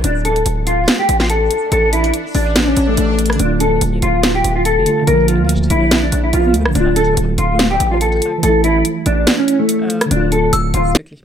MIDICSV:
0, 0, Header, 1, 7, 480
1, 0, Start_track
1, 0, Key_signature, -1, "minor"
1, 0, Tempo, 419580
1, 46, Time_signature, 4, 2, 24, 8
1, 12552, End_track
2, 0, Start_track
2, 0, Title_t, "Synth bell"
2, 0, Program_c, 0, 98
2, 12046, Note_on_c, 0, 88, 83
2, 12552, Note_off_c, 0, 88, 0
2, 12552, End_track
3, 0, Start_track
3, 0, Title_t, "Clean electric guitar"
3, 0, Program_c, 1, 27
3, 48, Note_on_c, 1, 62, 87
3, 254, Note_off_c, 1, 62, 0
3, 286, Note_on_c, 1, 69, 92
3, 493, Note_off_c, 1, 69, 0
3, 766, Note_on_c, 1, 65, 79
3, 1111, Note_off_c, 1, 65, 0
3, 1133, Note_on_c, 1, 67, 73
3, 1340, Note_off_c, 1, 67, 0
3, 1374, Note_on_c, 1, 65, 73
3, 1471, Note_off_c, 1, 65, 0
3, 1486, Note_on_c, 1, 69, 89
3, 1937, Note_off_c, 1, 69, 0
3, 1968, Note_on_c, 1, 69, 89
3, 2174, Note_off_c, 1, 69, 0
3, 2207, Note_on_c, 1, 64, 85
3, 2413, Note_off_c, 1, 64, 0
3, 2685, Note_on_c, 1, 62, 82
3, 3031, Note_off_c, 1, 62, 0
3, 3054, Note_on_c, 1, 61, 77
3, 3260, Note_off_c, 1, 61, 0
3, 3291, Note_on_c, 1, 57, 80
3, 3849, Note_off_c, 1, 57, 0
3, 3885, Note_on_c, 1, 62, 87
3, 4092, Note_off_c, 1, 62, 0
3, 4125, Note_on_c, 1, 69, 86
3, 4332, Note_off_c, 1, 69, 0
3, 4604, Note_on_c, 1, 65, 79
3, 4950, Note_off_c, 1, 65, 0
3, 4977, Note_on_c, 1, 67, 80
3, 5182, Note_off_c, 1, 67, 0
3, 5212, Note_on_c, 1, 65, 74
3, 5310, Note_off_c, 1, 65, 0
3, 5325, Note_on_c, 1, 69, 89
3, 5777, Note_off_c, 1, 69, 0
3, 5802, Note_on_c, 1, 70, 89
3, 6010, Note_off_c, 1, 70, 0
3, 6045, Note_on_c, 1, 65, 81
3, 6252, Note_off_c, 1, 65, 0
3, 6524, Note_on_c, 1, 64, 92
3, 6870, Note_off_c, 1, 64, 0
3, 6895, Note_on_c, 1, 62, 69
3, 7101, Note_off_c, 1, 62, 0
3, 7134, Note_on_c, 1, 64, 78
3, 7231, Note_off_c, 1, 64, 0
3, 7247, Note_on_c, 1, 65, 81
3, 7453, Note_off_c, 1, 65, 0
3, 7725, Note_on_c, 1, 62, 90
3, 7932, Note_off_c, 1, 62, 0
3, 7965, Note_on_c, 1, 69, 100
3, 8172, Note_off_c, 1, 69, 0
3, 8445, Note_on_c, 1, 65, 80
3, 8791, Note_off_c, 1, 65, 0
3, 8814, Note_on_c, 1, 67, 80
3, 9020, Note_off_c, 1, 67, 0
3, 9054, Note_on_c, 1, 65, 76
3, 9151, Note_off_c, 1, 65, 0
3, 9168, Note_on_c, 1, 69, 89
3, 9618, Note_off_c, 1, 69, 0
3, 9648, Note_on_c, 1, 69, 89
3, 9854, Note_off_c, 1, 69, 0
3, 9887, Note_on_c, 1, 64, 91
3, 10093, Note_off_c, 1, 64, 0
3, 10366, Note_on_c, 1, 62, 89
3, 10711, Note_off_c, 1, 62, 0
3, 10735, Note_on_c, 1, 61, 75
3, 10941, Note_off_c, 1, 61, 0
3, 10973, Note_on_c, 1, 57, 80
3, 11530, Note_off_c, 1, 57, 0
3, 11567, Note_on_c, 1, 62, 88
3, 11773, Note_off_c, 1, 62, 0
3, 11809, Note_on_c, 1, 69, 88
3, 12014, Note_off_c, 1, 69, 0
3, 12287, Note_on_c, 1, 65, 80
3, 12552, Note_off_c, 1, 65, 0
3, 12552, End_track
4, 0, Start_track
4, 0, Title_t, "Synth keys"
4, 0, Program_c, 2, 88
4, 3828, Note_on_c, 2, 50, 69
4, 3887, Note_on_c, 2, 57, 63
4, 3946, Note_on_c, 2, 65, 76
4, 4109, Control_c, 2, 64, 127
4, 5503, Note_off_c, 2, 50, 0
4, 5533, Note_off_c, 2, 57, 0
4, 5540, Note_on_c, 2, 50, 53
4, 5563, Note_off_c, 2, 65, 0
4, 5569, Note_on_c, 2, 57, 46
4, 5598, Note_on_c, 2, 65, 58
4, 5726, Note_off_c, 2, 50, 0
4, 5740, Note_on_c, 2, 50, 77
4, 5798, Note_on_c, 2, 58, 68
4, 5807, Note_off_c, 2, 57, 0
4, 5819, Control_c, 2, 64, 0
4, 5822, Note_off_c, 2, 65, 0
4, 5857, Note_on_c, 2, 53, 85
4, 6039, Control_c, 2, 64, 127
4, 7649, Note_off_c, 2, 50, 0
4, 7663, Note_on_c, 2, 50, 75
4, 7684, Note_off_c, 2, 58, 0
4, 7714, Note_off_c, 2, 53, 0
4, 7722, Note_on_c, 2, 57, 67
4, 7742, Control_c, 2, 64, 0
4, 7781, Note_on_c, 2, 65, 78
4, 7945, Control_c, 2, 64, 127
4, 9576, Note_off_c, 2, 50, 0
4, 9587, Note_on_c, 2, 52, 68
4, 9605, Note_off_c, 2, 57, 0
4, 9636, Note_off_c, 2, 65, 0
4, 9646, Note_on_c, 2, 57, 66
4, 9662, Control_c, 2, 64, 0
4, 9705, Note_on_c, 2, 64, 79
4, 9857, Control_c, 2, 64, 127
4, 11497, Note_off_c, 2, 52, 0
4, 11508, Note_on_c, 2, 50, 70
4, 11528, Note_off_c, 2, 57, 0
4, 11558, Note_off_c, 2, 64, 0
4, 11566, Note_on_c, 2, 57, 63
4, 11583, Control_c, 2, 64, 0
4, 11625, Note_on_c, 2, 65, 77
4, 11791, Control_c, 2, 64, 127
4, 12552, Note_off_c, 2, 50, 0
4, 12552, Note_off_c, 2, 57, 0
4, 12552, Note_off_c, 2, 65, 0
4, 12552, End_track
5, 0, Start_track
5, 0, Title_t, "808-style bass"
5, 0, Program_c, 3, 38
5, 46, Note_on_c, 3, 26, 107
5, 507, Note_off_c, 3, 26, 0
5, 527, Note_on_c, 3, 26, 108
5, 987, Note_off_c, 3, 26, 0
5, 1246, Note_on_c, 3, 33, 107
5, 1707, Note_off_c, 3, 33, 0
5, 1965, Note_on_c, 3, 33, 112
5, 2426, Note_off_c, 3, 33, 0
5, 2686, Note_on_c, 3, 33, 105
5, 3147, Note_off_c, 3, 33, 0
5, 3166, Note_on_c, 3, 33, 107
5, 3397, Note_off_c, 3, 33, 0
5, 3405, Note_on_c, 3, 33, 110
5, 3866, Note_off_c, 3, 33, 0
5, 3885, Note_on_c, 3, 26, 115
5, 4347, Note_off_c, 3, 26, 0
5, 4365, Note_on_c, 3, 26, 110
5, 4596, Note_off_c, 3, 26, 0
5, 4606, Note_on_c, 3, 26, 108
5, 5067, Note_off_c, 3, 26, 0
5, 5085, Note_on_c, 3, 26, 105
5, 5453, Note_on_c, 3, 29, 97
5, 5470, Note_off_c, 3, 26, 0
5, 5560, Note_off_c, 3, 29, 0
5, 5806, Note_on_c, 3, 34, 109
5, 6173, Note_on_c, 3, 38, 97
5, 6190, Note_off_c, 3, 34, 0
5, 6508, Note_off_c, 3, 38, 0
5, 6526, Note_on_c, 3, 34, 104
5, 6987, Note_off_c, 3, 34, 0
5, 7006, Note_on_c, 3, 34, 106
5, 7236, Note_off_c, 3, 34, 0
5, 7246, Note_on_c, 3, 34, 110
5, 7485, Note_on_c, 3, 38, 102
5, 7503, Note_off_c, 3, 34, 0
5, 7612, Note_on_c, 3, 34, 102
5, 7629, Note_off_c, 3, 38, 0
5, 7720, Note_off_c, 3, 34, 0
5, 7725, Note_on_c, 3, 26, 110
5, 8186, Note_off_c, 3, 26, 0
5, 8205, Note_on_c, 3, 26, 108
5, 8436, Note_off_c, 3, 26, 0
5, 8445, Note_on_c, 3, 26, 106
5, 8906, Note_off_c, 3, 26, 0
5, 8925, Note_on_c, 3, 33, 104
5, 9386, Note_off_c, 3, 33, 0
5, 9645, Note_on_c, 3, 33, 109
5, 10106, Note_off_c, 3, 33, 0
5, 10365, Note_on_c, 3, 33, 108
5, 10596, Note_off_c, 3, 33, 0
5, 11566, Note_on_c, 3, 26, 109
5, 12027, Note_off_c, 3, 26, 0
5, 12046, Note_on_c, 3, 26, 107
5, 12276, Note_off_c, 3, 26, 0
5, 12286, Note_on_c, 3, 26, 106
5, 12552, Note_off_c, 3, 26, 0
5, 12552, End_track
6, 0, Start_track
6, 0, Title_t, "Swell"
6, 0, Program_c, 4, 103
6, 46, Note_on_c, 4, 60, 89
6, 3886, Note_off_c, 4, 60, 0
6, 12552, End_track
7, 0, Start_track
7, 0, Title_t, "Drums"
7, 45, Note_on_c, 9, 42, 79
7, 160, Note_off_c, 9, 42, 0
7, 286, Note_on_c, 9, 42, 65
7, 400, Note_off_c, 9, 42, 0
7, 413, Note_on_c, 9, 42, 39
7, 523, Note_off_c, 9, 42, 0
7, 523, Note_on_c, 9, 42, 79
7, 638, Note_off_c, 9, 42, 0
7, 764, Note_on_c, 9, 42, 74
7, 878, Note_off_c, 9, 42, 0
7, 1005, Note_on_c, 9, 38, 111
7, 1005, Note_on_c, 9, 42, 74
7, 1119, Note_off_c, 9, 42, 0
7, 1120, Note_off_c, 9, 38, 0
7, 1245, Note_on_c, 9, 42, 78
7, 1359, Note_off_c, 9, 42, 0
7, 1371, Note_on_c, 9, 38, 69
7, 1483, Note_on_c, 9, 42, 80
7, 1486, Note_off_c, 9, 38, 0
7, 1597, Note_off_c, 9, 42, 0
7, 1723, Note_on_c, 9, 42, 63
7, 1837, Note_off_c, 9, 42, 0
7, 1965, Note_on_c, 9, 42, 80
7, 2080, Note_off_c, 9, 42, 0
7, 2206, Note_on_c, 9, 42, 66
7, 2320, Note_off_c, 9, 42, 0
7, 2333, Note_on_c, 9, 42, 39
7, 2444, Note_off_c, 9, 42, 0
7, 2444, Note_on_c, 9, 42, 78
7, 2558, Note_off_c, 9, 42, 0
7, 2683, Note_on_c, 9, 46, 53
7, 2798, Note_off_c, 9, 46, 0
7, 2925, Note_on_c, 9, 38, 110
7, 2925, Note_on_c, 9, 42, 76
7, 3039, Note_off_c, 9, 42, 0
7, 3040, Note_off_c, 9, 38, 0
7, 3164, Note_on_c, 9, 42, 78
7, 3278, Note_off_c, 9, 42, 0
7, 3402, Note_on_c, 9, 42, 81
7, 3516, Note_off_c, 9, 42, 0
7, 3645, Note_on_c, 9, 42, 67
7, 3725, Note_off_c, 9, 42, 0
7, 3725, Note_on_c, 9, 42, 50
7, 3773, Note_on_c, 9, 37, 94
7, 3805, Note_off_c, 9, 42, 0
7, 3805, Note_on_c, 9, 42, 39
7, 3884, Note_off_c, 9, 42, 0
7, 3884, Note_on_c, 9, 42, 81
7, 3888, Note_off_c, 9, 37, 0
7, 3998, Note_off_c, 9, 42, 0
7, 4122, Note_on_c, 9, 42, 68
7, 4237, Note_off_c, 9, 42, 0
7, 4362, Note_on_c, 9, 42, 80
7, 4477, Note_off_c, 9, 42, 0
7, 4602, Note_on_c, 9, 42, 76
7, 4717, Note_off_c, 9, 42, 0
7, 4844, Note_on_c, 9, 42, 77
7, 4845, Note_on_c, 9, 38, 113
7, 4958, Note_off_c, 9, 42, 0
7, 4959, Note_off_c, 9, 38, 0
7, 5084, Note_on_c, 9, 42, 80
7, 5199, Note_off_c, 9, 42, 0
7, 5322, Note_on_c, 9, 42, 82
7, 5437, Note_off_c, 9, 42, 0
7, 5562, Note_on_c, 9, 42, 65
7, 5676, Note_off_c, 9, 42, 0
7, 5804, Note_on_c, 9, 42, 81
7, 5919, Note_off_c, 9, 42, 0
7, 6043, Note_on_c, 9, 42, 66
7, 6157, Note_off_c, 9, 42, 0
7, 6283, Note_on_c, 9, 42, 81
7, 6397, Note_off_c, 9, 42, 0
7, 6522, Note_on_c, 9, 42, 78
7, 6637, Note_off_c, 9, 42, 0
7, 6765, Note_on_c, 9, 38, 112
7, 6765, Note_on_c, 9, 42, 73
7, 6879, Note_off_c, 9, 42, 0
7, 6880, Note_off_c, 9, 38, 0
7, 7004, Note_on_c, 9, 42, 77
7, 7118, Note_off_c, 9, 42, 0
7, 7242, Note_on_c, 9, 42, 81
7, 7357, Note_off_c, 9, 42, 0
7, 7482, Note_on_c, 9, 42, 64
7, 7597, Note_off_c, 9, 42, 0
7, 7614, Note_on_c, 9, 37, 99
7, 7725, Note_on_c, 9, 42, 82
7, 7728, Note_off_c, 9, 37, 0
7, 7840, Note_off_c, 9, 42, 0
7, 7964, Note_on_c, 9, 42, 68
7, 8079, Note_off_c, 9, 42, 0
7, 8204, Note_on_c, 9, 42, 79
7, 8318, Note_off_c, 9, 42, 0
7, 8443, Note_on_c, 9, 42, 74
7, 8558, Note_off_c, 9, 42, 0
7, 8685, Note_on_c, 9, 42, 76
7, 8686, Note_on_c, 9, 38, 113
7, 8799, Note_off_c, 9, 42, 0
7, 8800, Note_off_c, 9, 38, 0
7, 8925, Note_on_c, 9, 42, 83
7, 9039, Note_off_c, 9, 42, 0
7, 9163, Note_on_c, 9, 42, 79
7, 9277, Note_off_c, 9, 42, 0
7, 9402, Note_on_c, 9, 42, 63
7, 9517, Note_off_c, 9, 42, 0
7, 9645, Note_on_c, 9, 42, 81
7, 9760, Note_off_c, 9, 42, 0
7, 9884, Note_on_c, 9, 42, 67
7, 9998, Note_off_c, 9, 42, 0
7, 10123, Note_on_c, 9, 42, 78
7, 10238, Note_off_c, 9, 42, 0
7, 10363, Note_on_c, 9, 42, 77
7, 10478, Note_off_c, 9, 42, 0
7, 10605, Note_on_c, 9, 38, 116
7, 10605, Note_on_c, 9, 42, 74
7, 10719, Note_off_c, 9, 42, 0
7, 10720, Note_off_c, 9, 38, 0
7, 10846, Note_on_c, 9, 42, 80
7, 10960, Note_off_c, 9, 42, 0
7, 11084, Note_on_c, 9, 42, 80
7, 11198, Note_off_c, 9, 42, 0
7, 11324, Note_on_c, 9, 46, 50
7, 11327, Note_on_c, 9, 42, 56
7, 11438, Note_off_c, 9, 46, 0
7, 11441, Note_off_c, 9, 42, 0
7, 11454, Note_on_c, 9, 42, 57
7, 11455, Note_on_c, 9, 37, 97
7, 11566, Note_off_c, 9, 42, 0
7, 11566, Note_on_c, 9, 42, 82
7, 11569, Note_off_c, 9, 37, 0
7, 11680, Note_off_c, 9, 42, 0
7, 11805, Note_on_c, 9, 42, 65
7, 11919, Note_off_c, 9, 42, 0
7, 12045, Note_on_c, 9, 42, 80
7, 12159, Note_off_c, 9, 42, 0
7, 12285, Note_on_c, 9, 42, 77
7, 12399, Note_off_c, 9, 42, 0
7, 12552, End_track
0, 0, End_of_file